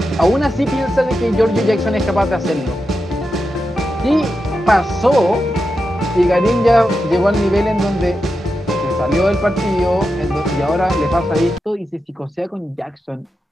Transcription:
0.00 E2 F4 D5, snare
0.11 snare
0.22 F2 F3 D4 A4, kick, snare, closed hi-hat
0.44 F3 D4 A4, kick, closed hi-hat
0.54 A2
0.65 C2 F3 D4 A4, snare, closed hi-hat
0.77 closed hi-hat
0.89 F3 D4 A4, kick, closed hi-hat
1.11 F2 F3 D4 F4 A4, kick, snare, closed hi-hat
1.33 G2 F3 D4 A4, kick, closed hi-hat
1.44 snare
1.55 A2 F3 C4 D4 A4, snare, closed hi-hat
1.77 E2 F3 D4 A4, closed hi-hat
1.99 F2 F3 D4 A4, kick, snare, closed hi-hat
2.21 F3 D4 A4, kick, closed hi-hat
2.33 A1
2.44 F3 D4 A4, snare, closed hi-hat
2.55 muted fingered electric bass stroke, closed hi-hat
2.66 C2 F3 D4 A4, kick, closed hi-hat
2.89 F2 F3 D4 A4, kick, snare, closed hi-hat
3.10 C2 F3 D4 A4, kick, closed hi-hat
3.21 F4, snare, closed hi-hat
3.32 C#2 F3 D4 A4, snare, closed hi-hat
3.54 D2 F3 D4 C5, closed hi-hat
3.76 D#2 G3 D#4 G4 A#4, kick, snare, closed hi-hat
4.00 G3 D#4 A#4, kick, closed hi-hat
4.10 G2 F4
4.21 A#1 G3 D#4 G4 A#4, snare, closed hi-hat
4.44 D#3 G3 D#4 A#4, kick, closed hi-hat
4.52 F4 G4
4.66 D#2 G3 D#4 G4 A#4, kick, snare, closed hi-hat
4.89 F2 G3 D#4 A#4, kick, closed hi-hat
5.01 snare, closed hi-hat
5.11 G2 G3 D#4 A#4, snare, closed hi-hat
5.33 D2 G3 D#4 A#4, closed hi-hat
5.54 D#2 G3 D#4 A4 A#4, kick, snare, closed hi-hat
5.77 G3 D#4 G4 A#4, kick, closed hi-hat
5.89 F2
5.99 A#1 G3 D#4 A4 A#4, snare, closed hi-hat
6.12 closed hi-hat
6.23 D#3 G3 D#4 A4, kick, closed hi-hat
6.34 C5
6.44 A#2 G3 D#4 A#4, kick, snare, closed hi-hat
6.67 C3 G3 D#4 A#4, kick, closed hi-hat
6.79 snare, closed hi-hat
6.89 D#2 G3 D#4 A#4, snare, closed hi-hat
7.11 E2 G3 D#4 A#4, closed hi-hat
7.33 F1 F3 D4 F4 A4, kick, snare, closed hi-hat
7.55 F3 D4 A4, kick, closed hi-hat
7.67 A1
7.78 C2 F3 D4 G4 A4, snare, closed hi-hat
7.99 F2 F3 D4 A4, kick, closed hi-hat
8.22 F1 F3 D4 A4, kick, snare, closed hi-hat
8.44 G1 F3 D4 A4, kick, closed hi-hat
8.67 A1 F3 D4 A4 C5, snare, closed hi-hat
8.89 E1 F3 D4 A4, closed hi-hat
9.11 F1 F3 D4 A4 D5, kick, snare, closed hi-hat
9.33 F3 D4 A4, kick, closed hi-hat
9.45 A1
9.55 C2 F3 D4 A4, snare, closed hi-hat
9.68 closed hi-hat
9.78 F2 F3 D4 A4, kick, closed hi-hat
10.01 C2 F3 D4 F4 A4, kick, snare, closed hi-hat
10.23 D2 F3 D4 A4, kick, closed hi-hat
10.30 G4
10.35 snare, closed hi-hat
10.45 C#2 F3 D4 A4, snare, closed hi-hat
10.68 D2 F3 D4 A4, closed hi-hat
10.90 D#2 G3 D#4 A#4 C5, kick, snare, closed hi-hat
11.12 G3 D#4 A#4, kick, closed hi-hat
11.21 G2 A#4
11.34 A#1 G3 D#4 A#4, snare, closed hi-hat
11.46 closed hi-hat

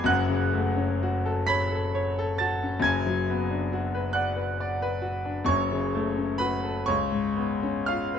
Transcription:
Already playing: F2 G#3 G#4 D5 D6 G#6
0.04 F#1 F#2 F#5 F#6
0.29 C#3
0.53 A3
0.76 C#4
1.03 F#4
1.26 A4
1.47 C#5 B5 B6
1.72 A4
1.95 C#5
2.19 A4
2.38 F#4 A5 A6
2.63 C#4
2.80 F#1 F#2 G#6
2.84 G#5
3.06 F#3
3.29 B3
3.50 D4
3.73 F#4
3.95 B4
4.13 D5 F#5 F#6
4.36 B4
4.60 D5
4.82 B4
5.02 F#4
5.25 D4
5.45 F#1 F#2 C#5 C#6
5.71 C#3
5.95 A3
6.17 C#4
6.38 F#4 B4 B5
6.64 A4
6.86 C#2 C#5 C#6
7.12 G#2
7.37 B3
7.63 C#4
7.86 F4 F5 F6
8.14 B4

